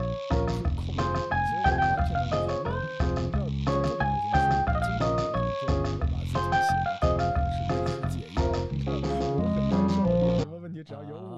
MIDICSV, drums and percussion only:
0, 0, Header, 1, 3, 480
1, 0, Start_track
1, 0, Key_signature, -4, "minor"
1, 0, Tempo, 335758
1, 928, Time_signature, 4, 2, 24, 8
1, 14929, End_track
2, 0, Start_track
2, 0, Title_t, "Two-headed folk drums"
2, 437, Note_on_c, 9, 37, 77
2, 443, Note_on_c, 9, 36, 79
2, 580, Note_off_c, 9, 37, 0
2, 586, Note_off_c, 9, 36, 0
2, 680, Note_on_c, 9, 37, 71
2, 823, Note_off_c, 9, 37, 0
2, 927, Note_on_c, 9, 36, 76
2, 929, Note_on_c, 9, 37, 69
2, 1070, Note_off_c, 9, 36, 0
2, 1072, Note_off_c, 9, 37, 0
2, 1413, Note_on_c, 9, 37, 78
2, 1556, Note_off_c, 9, 37, 0
2, 1640, Note_on_c, 9, 37, 75
2, 1783, Note_off_c, 9, 37, 0
2, 1876, Note_on_c, 9, 37, 69
2, 2019, Note_off_c, 9, 37, 0
2, 2360, Note_on_c, 9, 37, 73
2, 2364, Note_on_c, 9, 36, 78
2, 2503, Note_off_c, 9, 37, 0
2, 2507, Note_off_c, 9, 36, 0
2, 2606, Note_on_c, 9, 37, 67
2, 2749, Note_off_c, 9, 37, 0
2, 2845, Note_on_c, 9, 36, 73
2, 2848, Note_on_c, 9, 37, 74
2, 2988, Note_off_c, 9, 36, 0
2, 2991, Note_off_c, 9, 37, 0
2, 3327, Note_on_c, 9, 37, 84
2, 3470, Note_off_c, 9, 37, 0
2, 3564, Note_on_c, 9, 37, 74
2, 3707, Note_off_c, 9, 37, 0
2, 3807, Note_on_c, 9, 37, 75
2, 3950, Note_off_c, 9, 37, 0
2, 4284, Note_on_c, 9, 36, 75
2, 4290, Note_on_c, 9, 37, 79
2, 4427, Note_off_c, 9, 36, 0
2, 4433, Note_off_c, 9, 37, 0
2, 4531, Note_on_c, 9, 37, 72
2, 4674, Note_off_c, 9, 37, 0
2, 4764, Note_on_c, 9, 36, 69
2, 4768, Note_on_c, 9, 37, 73
2, 4907, Note_off_c, 9, 36, 0
2, 4911, Note_off_c, 9, 37, 0
2, 5242, Note_on_c, 9, 37, 81
2, 5385, Note_off_c, 9, 37, 0
2, 5486, Note_on_c, 9, 37, 72
2, 5629, Note_off_c, 9, 37, 0
2, 5721, Note_on_c, 9, 37, 77
2, 5864, Note_off_c, 9, 37, 0
2, 6202, Note_on_c, 9, 36, 75
2, 6205, Note_on_c, 9, 37, 78
2, 6345, Note_off_c, 9, 36, 0
2, 6348, Note_off_c, 9, 37, 0
2, 6442, Note_on_c, 9, 37, 70
2, 6585, Note_off_c, 9, 37, 0
2, 6675, Note_on_c, 9, 37, 70
2, 6679, Note_on_c, 9, 36, 76
2, 6817, Note_off_c, 9, 37, 0
2, 6822, Note_off_c, 9, 36, 0
2, 7165, Note_on_c, 9, 37, 83
2, 7308, Note_off_c, 9, 37, 0
2, 7406, Note_on_c, 9, 37, 71
2, 7549, Note_off_c, 9, 37, 0
2, 7644, Note_on_c, 9, 37, 70
2, 7787, Note_off_c, 9, 37, 0
2, 8122, Note_on_c, 9, 36, 76
2, 8122, Note_on_c, 9, 37, 77
2, 8265, Note_off_c, 9, 36, 0
2, 8265, Note_off_c, 9, 37, 0
2, 8356, Note_on_c, 9, 37, 67
2, 8499, Note_off_c, 9, 37, 0
2, 8598, Note_on_c, 9, 37, 72
2, 8600, Note_on_c, 9, 36, 76
2, 8741, Note_off_c, 9, 37, 0
2, 8743, Note_off_c, 9, 36, 0
2, 9077, Note_on_c, 9, 37, 78
2, 9220, Note_off_c, 9, 37, 0
2, 9321, Note_on_c, 9, 37, 71
2, 9464, Note_off_c, 9, 37, 0
2, 9559, Note_on_c, 9, 37, 70
2, 9702, Note_off_c, 9, 37, 0
2, 10033, Note_on_c, 9, 37, 77
2, 10040, Note_on_c, 9, 36, 75
2, 10176, Note_off_c, 9, 37, 0
2, 10183, Note_off_c, 9, 36, 0
2, 10276, Note_on_c, 9, 37, 74
2, 10419, Note_off_c, 9, 37, 0
2, 10513, Note_on_c, 9, 37, 77
2, 10520, Note_on_c, 9, 36, 78
2, 10656, Note_off_c, 9, 37, 0
2, 10663, Note_off_c, 9, 36, 0
2, 10998, Note_on_c, 9, 37, 83
2, 11141, Note_off_c, 9, 37, 0
2, 11237, Note_on_c, 9, 37, 76
2, 11379, Note_off_c, 9, 37, 0
2, 11483, Note_on_c, 9, 37, 75
2, 11626, Note_off_c, 9, 37, 0
2, 11961, Note_on_c, 9, 37, 81
2, 11963, Note_on_c, 9, 36, 75
2, 12104, Note_off_c, 9, 37, 0
2, 12106, Note_off_c, 9, 36, 0
2, 12204, Note_on_c, 9, 37, 74
2, 12347, Note_off_c, 9, 37, 0
2, 14929, End_track
3, 0, Start_track
3, 0, Title_t, "Drums"
3, 216, Note_on_c, 9, 63, 34
3, 359, Note_off_c, 9, 63, 0
3, 452, Note_on_c, 9, 73, 62
3, 456, Note_on_c, 9, 63, 72
3, 595, Note_off_c, 9, 73, 0
3, 599, Note_off_c, 9, 63, 0
3, 688, Note_on_c, 9, 73, 64
3, 693, Note_on_c, 9, 63, 63
3, 831, Note_off_c, 9, 73, 0
3, 836, Note_off_c, 9, 63, 0
3, 936, Note_on_c, 9, 74, 66
3, 937, Note_on_c, 9, 63, 28
3, 1079, Note_off_c, 9, 74, 0
3, 1080, Note_off_c, 9, 63, 0
3, 1409, Note_on_c, 9, 73, 67
3, 1420, Note_on_c, 9, 63, 87
3, 1552, Note_off_c, 9, 73, 0
3, 1563, Note_off_c, 9, 63, 0
3, 1654, Note_on_c, 9, 73, 71
3, 1655, Note_on_c, 9, 63, 65
3, 1797, Note_off_c, 9, 73, 0
3, 1798, Note_off_c, 9, 63, 0
3, 1896, Note_on_c, 9, 74, 57
3, 2039, Note_off_c, 9, 74, 0
3, 2142, Note_on_c, 9, 63, 31
3, 2285, Note_off_c, 9, 63, 0
3, 2372, Note_on_c, 9, 73, 64
3, 2375, Note_on_c, 9, 63, 74
3, 2515, Note_off_c, 9, 73, 0
3, 2518, Note_off_c, 9, 63, 0
3, 2603, Note_on_c, 9, 73, 64
3, 2607, Note_on_c, 9, 63, 65
3, 2746, Note_off_c, 9, 73, 0
3, 2750, Note_off_c, 9, 63, 0
3, 2841, Note_on_c, 9, 74, 68
3, 2855, Note_on_c, 9, 63, 33
3, 2984, Note_off_c, 9, 74, 0
3, 2998, Note_off_c, 9, 63, 0
3, 3325, Note_on_c, 9, 73, 66
3, 3328, Note_on_c, 9, 63, 85
3, 3467, Note_off_c, 9, 73, 0
3, 3471, Note_off_c, 9, 63, 0
3, 3558, Note_on_c, 9, 73, 64
3, 3701, Note_off_c, 9, 73, 0
3, 3797, Note_on_c, 9, 74, 57
3, 3940, Note_off_c, 9, 74, 0
3, 4048, Note_on_c, 9, 63, 64
3, 4191, Note_off_c, 9, 63, 0
3, 4280, Note_on_c, 9, 73, 59
3, 4291, Note_on_c, 9, 64, 74
3, 4422, Note_off_c, 9, 73, 0
3, 4434, Note_off_c, 9, 64, 0
3, 4520, Note_on_c, 9, 73, 66
3, 4530, Note_on_c, 9, 64, 68
3, 4663, Note_off_c, 9, 73, 0
3, 4673, Note_off_c, 9, 64, 0
3, 4759, Note_on_c, 9, 74, 64
3, 4768, Note_on_c, 9, 63, 33
3, 4902, Note_off_c, 9, 74, 0
3, 4911, Note_off_c, 9, 63, 0
3, 5239, Note_on_c, 9, 73, 63
3, 5251, Note_on_c, 9, 63, 80
3, 5382, Note_off_c, 9, 73, 0
3, 5394, Note_off_c, 9, 63, 0
3, 5484, Note_on_c, 9, 73, 73
3, 5491, Note_on_c, 9, 63, 69
3, 5627, Note_off_c, 9, 73, 0
3, 5634, Note_off_c, 9, 63, 0
3, 5725, Note_on_c, 9, 74, 57
3, 5868, Note_off_c, 9, 74, 0
3, 5970, Note_on_c, 9, 63, 30
3, 6113, Note_off_c, 9, 63, 0
3, 6202, Note_on_c, 9, 63, 75
3, 6206, Note_on_c, 9, 73, 65
3, 6345, Note_off_c, 9, 63, 0
3, 6349, Note_off_c, 9, 73, 0
3, 6440, Note_on_c, 9, 63, 66
3, 6445, Note_on_c, 9, 73, 64
3, 6583, Note_off_c, 9, 63, 0
3, 6588, Note_off_c, 9, 73, 0
3, 6683, Note_on_c, 9, 74, 57
3, 6684, Note_on_c, 9, 63, 32
3, 6826, Note_off_c, 9, 74, 0
3, 6827, Note_off_c, 9, 63, 0
3, 7157, Note_on_c, 9, 63, 87
3, 7163, Note_on_c, 9, 73, 69
3, 7300, Note_off_c, 9, 63, 0
3, 7306, Note_off_c, 9, 73, 0
3, 7404, Note_on_c, 9, 73, 71
3, 7406, Note_on_c, 9, 63, 64
3, 7547, Note_off_c, 9, 73, 0
3, 7549, Note_off_c, 9, 63, 0
3, 7638, Note_on_c, 9, 74, 62
3, 7781, Note_off_c, 9, 74, 0
3, 7893, Note_on_c, 9, 63, 33
3, 8036, Note_off_c, 9, 63, 0
3, 8118, Note_on_c, 9, 73, 66
3, 8121, Note_on_c, 9, 63, 73
3, 8261, Note_off_c, 9, 73, 0
3, 8264, Note_off_c, 9, 63, 0
3, 8362, Note_on_c, 9, 73, 62
3, 8505, Note_off_c, 9, 73, 0
3, 8602, Note_on_c, 9, 63, 32
3, 8602, Note_on_c, 9, 74, 57
3, 8745, Note_off_c, 9, 63, 0
3, 8745, Note_off_c, 9, 74, 0
3, 9083, Note_on_c, 9, 63, 74
3, 9083, Note_on_c, 9, 73, 72
3, 9226, Note_off_c, 9, 63, 0
3, 9226, Note_off_c, 9, 73, 0
3, 9324, Note_on_c, 9, 73, 68
3, 9327, Note_on_c, 9, 63, 68
3, 9467, Note_off_c, 9, 73, 0
3, 9470, Note_off_c, 9, 63, 0
3, 9558, Note_on_c, 9, 74, 57
3, 9701, Note_off_c, 9, 74, 0
3, 9803, Note_on_c, 9, 63, 31
3, 9946, Note_off_c, 9, 63, 0
3, 10042, Note_on_c, 9, 73, 62
3, 10051, Note_on_c, 9, 63, 76
3, 10185, Note_off_c, 9, 73, 0
3, 10194, Note_off_c, 9, 63, 0
3, 10282, Note_on_c, 9, 73, 66
3, 10425, Note_off_c, 9, 73, 0
3, 10525, Note_on_c, 9, 63, 35
3, 10525, Note_on_c, 9, 74, 64
3, 10668, Note_off_c, 9, 63, 0
3, 10668, Note_off_c, 9, 74, 0
3, 10999, Note_on_c, 9, 63, 84
3, 11006, Note_on_c, 9, 73, 64
3, 11142, Note_off_c, 9, 63, 0
3, 11149, Note_off_c, 9, 73, 0
3, 11243, Note_on_c, 9, 73, 73
3, 11250, Note_on_c, 9, 63, 64
3, 11386, Note_off_c, 9, 73, 0
3, 11392, Note_off_c, 9, 63, 0
3, 11490, Note_on_c, 9, 74, 63
3, 11633, Note_off_c, 9, 74, 0
3, 11728, Note_on_c, 9, 63, 29
3, 11871, Note_off_c, 9, 63, 0
3, 11962, Note_on_c, 9, 73, 65
3, 11967, Note_on_c, 9, 63, 71
3, 12105, Note_off_c, 9, 73, 0
3, 12110, Note_off_c, 9, 63, 0
3, 12201, Note_on_c, 9, 73, 71
3, 12344, Note_off_c, 9, 73, 0
3, 12441, Note_on_c, 9, 74, 61
3, 12451, Note_on_c, 9, 63, 27
3, 12583, Note_off_c, 9, 74, 0
3, 12594, Note_off_c, 9, 63, 0
3, 12919, Note_on_c, 9, 73, 59
3, 12927, Note_on_c, 9, 63, 86
3, 13062, Note_off_c, 9, 73, 0
3, 13070, Note_off_c, 9, 63, 0
3, 13160, Note_on_c, 9, 73, 62
3, 13169, Note_on_c, 9, 63, 63
3, 13303, Note_off_c, 9, 73, 0
3, 13312, Note_off_c, 9, 63, 0
3, 13411, Note_on_c, 9, 74, 53
3, 13554, Note_off_c, 9, 74, 0
3, 13649, Note_on_c, 9, 63, 30
3, 13792, Note_off_c, 9, 63, 0
3, 13891, Note_on_c, 9, 63, 67
3, 13892, Note_on_c, 9, 73, 58
3, 14034, Note_off_c, 9, 63, 0
3, 14035, Note_off_c, 9, 73, 0
3, 14130, Note_on_c, 9, 73, 67
3, 14131, Note_on_c, 9, 63, 61
3, 14273, Note_off_c, 9, 73, 0
3, 14274, Note_off_c, 9, 63, 0
3, 14366, Note_on_c, 9, 74, 63
3, 14509, Note_off_c, 9, 74, 0
3, 14846, Note_on_c, 9, 63, 72
3, 14848, Note_on_c, 9, 73, 67
3, 14929, Note_off_c, 9, 63, 0
3, 14929, Note_off_c, 9, 73, 0
3, 14929, End_track
0, 0, End_of_file